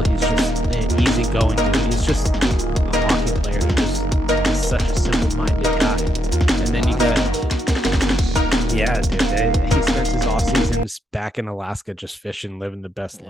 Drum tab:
CC |----------------|----------------|----------------|----------------|
HH |x-xxx-xxx-x-xxx-|x-xxx-oxx-x-xxx-|x-xxx-xxx-x-xxx-|x-xxx-oxx-x-xxx-|
SH |--x--xx--xx--xx-|-xx--xx--xx--xx-|--x--xx--xx--xx-|--x--xx--xx--xx-|
SD |----o------oo---|----oo--o--oo---|----o------oo---|----o---o--oo---|
BD |o------o---o----|o------oo-o--o--|o------o---o----|o------oo-o--o--|

CC |----------------|----------------|x---------------|----------------|
HH |x-xxx-xxx-x-xxx-|x-xxx-oxxxx-xxx-|x-x-x-xxxxx-xxx-|x-x-x-oxxxx-xxx-|
SH |--x--xx--xx--xx-|-xx--xx--xx--xx-|--x--xx--xx--xx-|--x--xx--xx--xx-|
SD |----o------oo---|----oo--o-oooooo|----o------oo---|----o---o--oo---|
BD |o------o---o----|o------oo-o--o--|o-o-------o-----|o-o-------o--o--|